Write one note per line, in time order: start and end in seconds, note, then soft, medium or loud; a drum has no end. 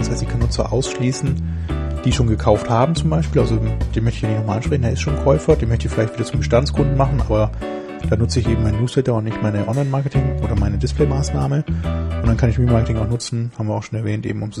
0.00 0.81 A1 medium
0.00 0.26 A2 medium
0.00 0.16 C#4 medium
0.00 0.27 D4 medium
0.00 0.16 F#4 medium
0.00 0.27 F#4 medium
0.00 0.16 A4 medium
0.00 0.27 C#5 medium
0.00 0.16 C#5 medium
0.26 0.34 C#4 medium
0.26 0.34 F#4 medium
0.26 0.34 A4 medium
0.26 0.33 C#5 medium
0.26 closed hi-hat soft
0.41 kick loud
0.41 cross-stick loud
0.41 closed hi-hat medium
0.83 1.01 C#4 medium
0.83 1.12 D4 medium
0.83 1.10 F#4 medium
0.83 1.01 F#4 medium
0.83 1.01 A4 medium
0.83 1.10 C#5 loud
0.83 1.02 C#5 medium
0.83 closed hi-hat medium
1.11 1.20 C#4 medium
1.11 1.18 F#4 soft
1.11 1.20 F#4 medium
1.11 1.19 A4 medium
1.11 1.17 C#5 soft
1.11 1.19 C#5 medium
1.11 closed hi-hat soft
1.26 1.67 E2 loud
1.26 1.52 E3 medium
1.26 closed hi-hat medium
1.69 1.95 D2 medium
1.69 1.86 D3 medium
1.69 1.86 B3 medium
1.69 1.96 E4 medium
1.69 1.86 E4 medium
1.69 1.97 G4 medium
1.69 1.86 G4 medium
1.69 1.97 D5 medium
1.69 1.86 D5 medium
1.69 closed hi-hat medium
1.95 2.04 B3 medium
1.95 2.04 E4 medium
1.95 2.04 G4 medium
1.95 2.04 D5 medium
1.95 closed hi-hat medium
2.11 2.52 D2 medium
2.11 2.37 D3 medium
2.11 kick loud
2.11 cross-stick loud
2.11 closed hi-hat medium
2.54 2.70 B3 medium
2.54 2.81 E4 medium
2.54 2.71 E4 medium
2.54 2.81 G4 medium
2.54 2.71 G4 medium
2.54 2.82 D5 medium
2.54 2.71 D5 medium
2.54 closed hi-hat medium
2.82 2.89 B3 medium
2.82 2.89 E4 medium
2.82 2.89 G4 medium
2.82 2.88 D5 medium
2.82 closed hi-hat soft
2.96 3.37 D2 loud
2.96 3.22 D3 medium
2.96 closed hi-hat medium
3.24 cross-stick medium
3.38 4.20 A1 loud
3.38 3.64 A2 medium
3.38 3.55 C#4 medium
3.38 3.66 D4 medium
3.38 3.66 F#4 medium
3.38 3.55 F#4 medium
3.38 3.55 A4 medium
3.38 3.66 C#5 loud
3.38 3.56 C#5 medium
3.38 closed hi-hat medium
3.66 3.74 C#4 medium
3.66 3.73 F#4 soft
3.66 3.73 A4 medium
3.66 3.73 C#5 medium
3.66 closed hi-hat soft
3.81 kick loud
3.81 cross-stick loud
3.81 closed hi-hat medium
4.23 4.39 C#4 medium
4.23 4.51 D4 medium
4.23 4.39 F#4 medium
4.23 4.51 F#4 medium
4.23 4.40 A4 medium
4.23 4.51 C#5 medium
4.23 4.40 C#5 medium
4.23 closed hi-hat medium
4.49 4.58 C#4 soft
4.49 4.57 F#4 soft
4.49 4.58 A4 medium
4.49 4.57 C#5 medium
4.49 closed hi-hat soft
4.65 5.06 E2 loud
4.65 4.91 E3 medium
4.65 closed hi-hat loud
5.07 5.34 D2 medium
5.07 5.24 D3 medium
5.07 5.24 B3 medium
5.07 5.24 E4 medium
5.07 5.35 E4 medium
5.07 5.24 G4 medium
5.07 5.35 G4 medium
5.07 5.24 D5 medium
5.07 5.36 D5 loud
5.07 closed hi-hat medium
5.34 5.42 B3 medium
5.34 5.42 E4 medium
5.34 5.42 G4 medium
5.34 5.41 D5 medium
5.34 closed hi-hat medium
5.50 5.90 D2 medium
5.50 5.75 D3 medium
5.50 kick medium
5.50 cross-stick loud
5.50 closed hi-hat medium
5.78 5.83 G4 soft
5.78 5.83 D5 soft
5.91 6.08 B3 medium
5.91 6.08 E4 medium
5.91 6.20 E4 medium
5.91 6.08 G4 medium
5.91 6.20 G4 medium
5.91 6.08 D5 medium
5.91 6.20 D5 loud
5.91 closed hi-hat medium
6.18 6.26 B3 medium
6.18 6.26 E4 medium
6.18 6.26 G4 medium
6.18 6.26 D5 medium
6.18 closed hi-hat medium
6.34 6.75 D2 loud
6.34 6.59 D3 medium
6.34 closed hi-hat medium
6.76 7.58 A1 loud
6.76 7.02 A2 medium
6.76 6.93 A3 medium
6.76 7.04 D4 medium
6.76 6.93 D4 medium
6.76 6.93 F#4 medium
6.76 7.05 F#4 medium
6.76 6.93 C#5 loud
6.76 7.05 C#5 loud
6.76 closed hi-hat medium
7.04 7.11 A3 soft
7.04 7.12 D4 medium
7.04 7.11 F#4 medium
7.04 7.11 C#5 medium
7.04 closed hi-hat medium
7.19 kick loud
7.19 cross-stick loud
7.19 closed hi-hat loud
7.61 7.77 A3 medium
7.61 7.78 D4 medium
7.61 7.89 D4 medium
7.61 7.88 F#4 medium
7.61 7.78 F#4 medium
7.61 7.78 C#5 medium
7.61 7.87 C#5 medium
7.61 closed hi-hat medium
7.89 7.96 A3 soft
7.89 7.96 D4 soft
7.89 7.96 F#4 medium
7.89 7.95 F#4 soft
7.89 7.96 C#5 medium
7.89 7.95 C#5 soft
7.89 closed hi-hat soft
8.03 8.44 E2 medium
8.03 8.29 E3 medium
8.03 closed hi-hat medium
8.45 8.72 D2 medium
8.45 8.62 D3 medium
8.45 8.62 G3 medium
8.45 8.62 D4 medium
8.45 8.73 E4 medium
8.45 8.62 E4 medium
8.45 8.74 G4 medium
8.45 8.63 B4 medium
8.45 8.74 D5 medium
8.45 closed hi-hat medium
8.72 8.81 G3 soft
8.72 8.80 D4 soft
8.72 8.80 E4 medium
8.72 8.80 B4 medium
8.72 closed hi-hat medium
9.30 9.47 G3 medium
9.30 9.47 D4 medium
9.30 9.58 E4 medium
9.30 9.47 E4 medium
9.30 9.58 G4 medium
9.30 9.47 B4 medium
9.30 9.58 D5 medium
9.58 9.66 G3 medium
9.58 9.65 D4 medium
9.58 9.65 E4 medium
9.58 9.65 B4 medium
9.73 crash medium
10.14 10.56 D2 loud
10.14 10.40 D3 medium
10.14 10.31 A3 medium
10.14 10.31 D4 medium
10.14 10.42 D4 medium
10.14 10.31 F#4 medium
10.14 10.43 F#4 medium
10.14 10.31 C#5 medium
10.14 10.43 C#5 medium
10.14 closed hi-hat medium
10.42 10.50 A3 medium
10.42 10.49 D4 medium
10.42 10.50 F#4 medium
10.42 10.49 C#5 medium
10.42 closed hi-hat medium
10.57 10.98 C#2 medium
10.57 10.83 C#3 medium
10.57 kick loud
10.57 cross-stick loud
10.57 closed hi-hat loud
10.99 11.40 D2 medium
10.99 11.24 D3 medium
10.99 11.16 A3 medium
10.99 11.27 D4 medium
10.99 11.16 D4 medium
10.99 11.27 F#4 medium
10.99 11.16 F#4 medium
10.99 11.28 C#5 medium
10.99 11.17 C#5 medium
10.99 closed hi-hat medium
11.27 11.35 A3 soft
11.27 11.34 D4 soft
11.27 11.34 F#4 medium
11.27 11.34 C#5 medium
11.27 closed hi-hat soft
11.41 closed hi-hat loud
11.68 11.84 E2 medium
11.68 11.78 E3 medium
11.83 12.25 E2 medium
11.83 12.09 E3 medium
11.83 12.01 B3 medium
11.83 12.12 E4 medium
11.83 12.01 E4 medium
11.83 12.12 G4 medium
11.83 12.01 G4 medium
11.83 12.01 D5 medium
11.83 12.12 D5 loud
11.83 closed hi-hat medium
12.10 12.19 B3 medium
12.10 12.19 E4 medium
12.10 12.18 G4 medium
12.10 12.18 D5 medium
12.10 closed hi-hat medium
12.26 13.07 D2 medium
12.26 12.52 D3 medium
12.26 kick loud
12.26 cross-stick loud
12.26 closed hi-hat medium
12.67 12.84 B3 medium
12.67 12.84 E4 medium
12.67 12.96 E4 medium
12.67 12.85 G4 medium
12.67 12.95 G4 medium
12.67 12.85 D5 medium
12.67 12.95 D5 medium
12.67 closed hi-hat medium
12.95 13.03 B3 soft
12.95 13.03 E4 soft
12.95 13.03 G4 medium
12.95 13.02 G4 soft
12.95 13.03 D5 medium
12.95 13.02 D5 soft
12.95 closed hi-hat medium
13.11 closed hi-hat medium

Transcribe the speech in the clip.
Das heißt, ich kann Nutzer ausschließen, die schon gekauft haben zum Beispiel. Also den möchte ich ja nicht nochmal ansprechen, der ist schon Käufer, den möchte ich vielleicht wieder zum Bestandskunden machen, aber da nutze ich eben mein Newsletter und nicht meine Online-Marketing oder meine Display-Maßnahme. Und dann kann ich Remarketing auch nutzen, haben wir auch schon erwähnt, eben um zu